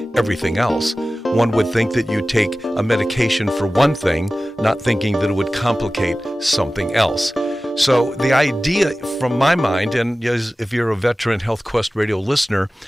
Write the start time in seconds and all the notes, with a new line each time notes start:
0.14 A#3 D#4 G4 C5
0.42 A#3 D#4 G4 A#4
0.70 A#3 D#4 G4 A#4
0.97 A#3 D#4 G4 A#4
1.25 C4 F4 A4 C5
1.53 C4 F4 A4 D#5
1.81 C4 F4 A4 C5
2.08 C4 F4 A4 C5
2.36 C4 F4 A4 C5
2.64 C4 F4 A4 D5
2.92 C4 F4 A4 C5
3.20 C4 F4 A4 C5
3.47 D4 G4 A#4 D5
3.75 D4 G4 A#4 D5
4.03 D4 G4 A#4 D5
4.31 D4 G4 A#4 D5
4.58 D4 G4 A#4 D5
4.86 D4 G4 A#4 C5
5.14 D4 G4 A#4 D5
5.42 D4 G4 A#4 D5
5.70 D4 F4 A4 D5
5.97 D4 F4 A4 C5
6.25 D4 F4 A4 D5
6.53 D4 F4 A4 D5
6.81 D4 F4 A4 D5
7.08 D4 F4 A4 D5
7.36 D4 F4 A4 D5
7.64 D4 F4 A4 D5
7.92 D4 G4 A#4 D5
8.20 D4 G4 A#4 D5
8.47 D4 G4 A#4 D5
8.75 D4 G4 A#4 D5
9.03 D4 G4 A#4 D5
9.31 D4 G4 A#4 D5
9.59 D4 G4 A#4 D5
9.86 D4 G4 A#4 D5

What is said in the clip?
everything else. One would think that you take a medication for one thing, not thinking that it would complicate something else. So the idea, from my mind, and if you're a veteran Health Quest Radio listener,